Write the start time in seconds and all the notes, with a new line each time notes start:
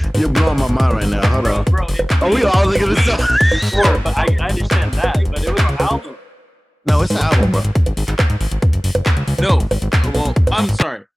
0.04 G#1, closed hi-hat
0.14 G#2, open hi-hat, high bongo
0.25 G#1, closed hi-hat
0.36 kick, clap, closed hi-hat
0.47 G#1, closed hi-hat, high bongo
0.58 G#1, open hi-hat
0.69 G#1, closed hi-hat
0.80 kick, closed hi-hat
0.91 G#1, closed hi-hat, high bongo
1.01 G#1, open hi-hat
1.12 G#1, closed hi-hat
1.23 kick, clap, closed hi-hat, high bongo
1.34 G#2, closed hi-hat
1.45 G#1, open hi-hat
1.56 G#1, closed hi-hat
1.67 kick, closed hi-hat, high bongo
1.78 F#1, closed hi-hat
1.88 F#1, open hi-hat
1.99 F#1, closed hi-hat, high bongo
2.10 kick, clap, closed hi-hat
2.21 C#2, closed hi-hat
2.32 C#2, open hi-hat
2.43 C#2, closed hi-hat, high bongo
2.54 kick, closed hi-hat
2.64 G#1, closed hi-hat
2.75 G#1, open hi-hat, high bongo
2.86 G#1, closed hi-hat
2.97 kick, clap, closed hi-hat
3.08 B1, closed hi-hat
3.19 B1, open hi-hat, high bongo
3.30 B1, closed hi-hat
3.41 kick, closed hi-hat
3.51 G#1, closed hi-hat, high bongo
3.62 G#2, open hi-hat
3.73 G#1, closed hi-hat
3.84 kick, clap, closed hi-hat
3.95 G#1, closed hi-hat, high bongo
4.06 G#1, open hi-hat
4.17 G#1, closed hi-hat
4.28 kick, closed hi-hat, high bongo
4.38 G#1, closed hi-hat
4.49 G#1, open hi-hat
4.60 G#1, closed hi-hat
4.71 kick, clap, closed hi-hat, high bongo
4.82 G#2, closed hi-hat
4.93 G#1, open hi-hat
5.04 G#1, closed hi-hat, high bongo
5.15 kick, closed hi-hat
5.25 F#1, closed hi-hat
5.36 F#1, open hi-hat
5.47 F#1, clap, closed hi-hat, high bongo
5.58 kick, clap, closed hi-hat
5.69 C#2, closed hi-hat
5.80 C#2, open hi-hat, high bongo
5.91 C#2, closed hi-hat
6.88 kick, closed hi-hat, crash
6.99 G#1, closed hi-hat
7.10 G#2, open hi-hat, high bongo
7.21 G#1, closed hi-hat
7.32 kick, clap, closed hi-hat
7.43 G#1, closed hi-hat, high bongo
7.54 G#1, open hi-hat
7.65 G#1, closed hi-hat
7.75 kick, closed hi-hat
7.86 G#1, closed hi-hat, high bongo
7.97 G#1, open hi-hat
8.08 G#1, clap, closed hi-hat
8.19 kick, clap, closed hi-hat, high bongo
8.30 G#2, closed hi-hat
8.41 G#1, open hi-hat
8.51 G#1, closed hi-hat
8.62 kick, closed hi-hat, high bongo
8.73 F#1, closed hi-hat
8.84 F#1, open hi-hat
8.95 F#1, closed hi-hat, high bongo
9.06 kick, clap, closed hi-hat
9.17 C#2, closed hi-hat
9.28 C#2, open hi-hat
9.38 C#2, closed hi-hat, high bongo
9.49 kick, closed hi-hat
9.60 G#1, closed hi-hat
9.71 G#1, open hi-hat, high bongo
9.82 G#1, closed hi-hat
9.93 kick, clap, closed hi-hat
10.04 B1, closed hi-hat
10.14 B1, open hi-hat, high bongo
10.25 B1, closed hi-hat
10.36 kick, closed hi-hat
10.47 G#1, closed hi-hat, high bongo
10.58 G#2, open hi-hat
10.69 G#1, closed hi-hat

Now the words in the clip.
You're blowing my mind right now. Hold bro. on. Bro, it Are we leaked all looking at weeks this? before, but I, I understand that. But it was an album. No, it's an album, bro. No. uh, Well, I'm sorry.